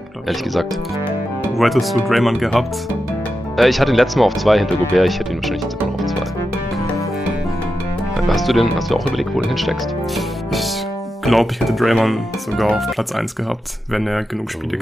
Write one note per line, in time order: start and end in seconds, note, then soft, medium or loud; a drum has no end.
0.18 0.51 C3 medium
0.34 high bongo medium
0.34 high conga soft
0.34 high timbale medium
0.53 0.70 D3 medium
0.53 0.83 G3 medium
0.53 0.83 G4 medium
0.53 0.83 G5 medium
0.53 high bongo soft
0.53 high conga soft
0.71 0.89 E3 medium
0.71 high bongo medium
0.71 high conga loud
0.71 high timbale medium
0.71 low timbale medium
0.89 1.40 G2 medium
0.89 1.23 D3 loud
0.89 1.04 B3 medium
0.89 1.04 B4 medium
0.89 1.04 B5 medium
0.89 high bongo soft
0.89 high conga soft
0.89 high timbale medium
1.07 1.23 E3 medium
1.07 1.23 E4 medium
1.07 1.23 E5 medium
1.07 high bongo medium
1.26 1.60 C3 medium
1.26 1.55 G3 medium
1.26 1.56 G4 medium
1.26 1.56 G5 medium
1.26 high bongo soft
1.26 high conga soft
1.44 2.29 A2 medium
1.44 high bongo soft
1.44 low bongo medium
1.44 high conga medium
1.44 high timbale medium
1.44 low timbale medium
1.62 1.80 E3 medium
1.62 1.77 E3 medium
1.62 1.77 E4 medium
1.62 1.77 E5 medium
1.80 2.10 E3 medium
1.80 2.31 G3 loud
1.80 2.10 E4 medium
1.80 2.10 E5 medium
1.80 high bongo medium
1.80 high conga soft
1.80 high timbale medium
1.98 high bongo soft
1.98 high conga soft
1.98 high timbale medium
2.17 2.46 G3 medium
2.17 2.47 G4 medium
2.17 2.47 G5 medium
2.17 high bongo medium
2.17 high conga medium
2.17 low timbale medium
2.35 2.85 E2 medium
2.35 high bongo soft
2.35 high conga soft
2.35 high timbale medium
2.53 2.68 E3 medium
2.53 2.68 E4 medium
2.53 2.68 E5 medium
2.53 high bongo medium
2.53 high conga soft
2.53 low conga medium
2.53 high timbale medium
2.71 3.01 A3 medium
2.71 3.01 A4 medium
2.71 3.01 A5 medium
2.71 high bongo soft
2.71 high conga soft
2.89 3.74 D2 medium
2.89 high bongo soft
2.89 low bongo medium
2.89 high conga medium
2.89 high timbale medium
2.89 low timbale medium
3.08 3.42 A2 medium
3.08 3.38 E3 medium
3.08 3.38 E4 medium
3.08 3.38 E5 medium
3.08 high conga medium
3.08 high timbale medium
3.26 high bongo medium
3.26 high timbale medium
3.44 3.63 B2 medium
3.44 3.74 A3 medium
3.44 3.74 A4 medium
3.44 3.74 A5 medium
3.44 high bongo soft
3.44 high conga soft
3.62 3.80 C3 medium
3.62 high bongo medium
3.62 high conga medium
3.62 high timbale medium
3.62 low timbale medium
3.80 4.31 A1 medium
3.80 4.17 B2 medium
3.80 3.96 D4 medium
3.80 3.96 D5 medium
3.80 3.96 D6 medium
3.80 high bongo soft
3.80 high conga soft
3.80 high timbale medium
3.99 4.14 E3 medium
3.99 4.14 E4 medium
3.99 4.14 E5 medium
3.99 high bongo medium
3.99 high conga soft
4.17 4.35 A2 medium
4.17 4.47 A3 medium
4.17 4.47 A4 medium
4.17 4.47 A5 medium
4.17 high bongo soft
4.17 high conga soft
4.34 5.20 G1 medium
4.34 4.53 B2 medium
4.34 high bongo soft
4.34 low bongo medium
4.34 high conga medium
4.34 high timbale medium
4.34 low timbale medium
4.53 4.70 C3 medium
4.53 4.68 D3 medium
4.53 4.68 D4 medium
4.53 4.69 D5 medium
4.71 5.22 D3 loud
4.71 5.01 D3 medium
4.71 5.01 D4 medium
4.71 5.02 D5 medium
4.71 high bongo medium
4.71 high conga soft
4.71 high timbale medium
4.90 high bongo soft
4.90 high conga soft
4.90 high timbale medium
5.07 5.37 G3 medium
5.07 5.38 G4 medium
5.07 5.38 G5 medium
5.07 high bongo medium
5.07 high conga loud
5.07 low timbale medium
5.25 5.76 B1 medium
5.25 high bongo soft
5.25 high conga soft
5.25 high timbale medium
5.44 5.59 D3 medium
5.44 5.59 D4 medium
5.44 5.59 D5 medium
5.44 high bongo medium
5.44 high conga soft
5.44 low conga medium
5.44 high timbale medium
5.62 5.92 A3 medium
5.62 5.92 A4 medium
5.62 5.92 A5 medium
5.62 high bongo soft
5.62 high conga soft
5.62 low timbale medium
5.80 6.65 C2 medium
5.80 high bongo soft
5.80 low bongo medium
5.80 high conga medium
5.80 low timbale loud
5.98 6.28 D3 medium
5.98 6.33 E3 loud
5.98 6.28 D4 medium
5.98 6.28 D5 medium
5.98 high conga medium
5.98 low timbale medium
6.16 high bongo medium
6.16 high timbale medium
6.16 claves medium
6.35 6.43 F3 medium
6.35 6.65 G3 medium
6.35 6.65 G4 medium
6.35 6.65 G5 medium
6.35 high bongo soft
6.35 high conga soft
6.53 6.70 G3 loud
6.53 high bongo medium
6.53 high conga loud
6.53 high timbale loud
6.53 low timbale medium
6.53 claves medium
6.71 7.22 G2 medium
6.71 7.08 E3 loud
6.71 6.86 C4 medium
6.71 6.86 C5 medium
6.71 6.86 C6 medium
6.71 high bongo soft
6.71 high conga soft
6.71 high timbale medium
6.89 7.04 D3 medium
6.89 7.04 D4 medium
6.89 7.04 D5 medium
6.89 high bongo medium
7.07 7.44 D3 loud
7.07 7.37 G3 medium
7.07 7.37 G4 medium
7.07 7.37 G5 medium
7.07 high bongo soft
7.07 high conga soft
7.26 8.11 F2 medium
7.26 high bongo soft
7.26 low bongo medium
7.26 high conga medium
7.26 high timbale medium
7.26 low timbale medium
7.26 claves medium
7.44 7.78 E3 loud
7.44 7.59 F3 medium
7.44 7.59 F4 medium
7.44 7.59 F5 medium
7.44 high conga medium
7.62 7.92 F3 medium
7.62 7.92 F4 medium
7.62 7.92 F5 medium
7.62 high bongo medium
7.62 high timbale medium
7.80 7.99 F3 medium
7.80 high bongo soft
7.80 high conga soft
7.80 high timbale medium
7.80 claves medium
7.98 8.17 G3 loud
7.98 8.28 A3 medium
7.98 8.29 A4 medium
7.98 8.29 A5 medium
7.98 high bongo medium
7.98 high conga loud
7.98 low timbale medium
8.16 8.67 C2 medium
8.16 8.51 F3 loud
8.16 high bongo soft
8.16 high conga soft
8.16 high timbale medium
8.34 8.50 F3 medium
8.34 8.50 F4 medium
8.34 8.50 F5 medium
8.34 high bongo medium
8.34 high conga soft
8.34 low conga medium
8.34 high timbale medium
8.34 claves medium
8.53 8.87 E3 loud
8.53 8.82 C4 medium
8.53 8.83 C5 medium
8.53 8.83 C6 medium
8.53 high bongo soft
8.53 high conga soft
8.71 9.56 G1 medium
8.71 high bongo soft
8.71 low bongo medium
8.71 high conga medium
8.71 high timbale medium
8.71 low timbale medium
8.89 9.23 B2 medium
8.89 9.19 D3 medium
8.89 9.19 D4 medium
8.89 9.19 D5 medium
8.89 high conga medium
8.89 high timbale medium
9.07 high bongo medium
9.07 high timbale medium
9.07 claves medium
9.26 9.42 D3 medium
9.26 9.55 G3 medium
9.26 9.55 G4 medium
9.26 9.55 G5 medium
9.26 high bongo soft
9.26 high conga soft
9.43 9.78 E3 medium
9.43 high bongo medium
9.43 high conga medium
9.43 high timbale medium
9.43 low timbale medium
9.43 claves medium
9.62 10.12 D2 medium
9.62 9.77 A3 medium
9.62 9.77 A4 medium
9.62 9.77 A5 medium
9.62 high bongo soft
9.62 high conga soft
9.62 high timbale medium
9.80 9.95 D3 medium
9.80 10.16 F3 loud
9.80 9.95 D4 medium
9.80 9.95 D5 medium
9.80 high bongo medium
9.80 high conga soft
9.97 10.27 G3 medium
9.97 10.27 G4 medium
9.97 10.28 G5 medium
9.97 high bongo soft
9.97 high conga soft
10.16 10.50 A1 medium
10.16 10.35 E3 medium
10.16 high bongo soft
10.16 low bongo medium
10.16 high conga medium
10.16 high timbale loud
10.16 low timbale medium
10.16 claves medium
10.34 10.49 E3 medium
10.34 11.30 G3 medium
10.34 10.49 E4 medium
10.34 10.49 E5 medium
10.52 10.66 A1 medium
10.52 10.64 E4 medium
10.52 10.64 G4 medium
10.52 10.64 A4 medium
10.52 low bongo medium
10.52 low conga medium
10.52 high timbale medium
10.52 claves loud
11.25 11.39 A1 medium
11.25 11.36 E4 medium
11.25 11.36 G4 loud
11.25 11.36 A4 medium
11.25 low bongo loud
11.25 low conga medium
11.25 high timbale medium
11.25 claves loud
11.61 11.75 A1 medium
11.61 11.73 E4 medium
11.61 11.73 G4 medium
11.61 11.73 A4 medium
11.61 low bongo loud
11.61 low conga medium
11.61 high timbale loud
11.61 claves medium
11.80 12.13 C3 loud
11.97 high bongo medium
11.97 high conga soft
11.97 high timbale medium
11.97 claves medium
12.15 12.31 F3 medium
12.15 12.31 F4 medium
12.15 12.31 F5 medium
12.15 high bongo soft
12.15 high conga soft
12.34 12.49 C4 medium
12.34 12.49 C5 medium
12.34 12.49 C6 medium
12.34 high bongo medium
12.34 high conga medium
12.34 high timbale medium
12.34 claves medium
12.51 12.93 C2 medium
12.51 12.82 F4 medium
12.51 12.82 F5 medium
12.51 12.82 F6 medium
12.51 high bongo soft
12.51 high timbale medium
12.69 12.93 F5 medium
12.69 high bongo medium
12.69 high conga soft
12.88 12.93 C4 medium
12.88 12.93 C5 medium
12.88 12.93 C6 medium
12.88 high bongo soft
12.88 high conga soft
12.88 high timbale medium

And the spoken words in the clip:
Ja, ehrlich gesagt. Wo hättest du Draymond gehabt? Äh, ich hatte ihn letztes Mal auf zwei hinter Gobert, ich hätte ihn wahrscheinlich jetzt immer noch auf zwei. Okay. Hast du den, hast du auch überlegt, wo du ihn hinsteckst? Ich glaube, ich hätte Draymond sogar auf Platz 1 gehabt, wenn er genug Spiele oh.